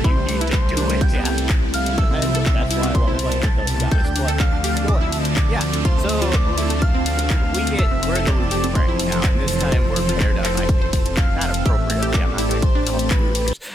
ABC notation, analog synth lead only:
X:1
M:4/4
L:1/8
Q:1/4=124
K:C
V:1 name="Analog synth lead"
c2 c2 g2 z f | e2 e2 c2 a2 | g2 f2 e2 d2 | c2 d2 f2 f2 |
e2 d2 c4- | c6 f2 | e2 d2 c2 B2 |]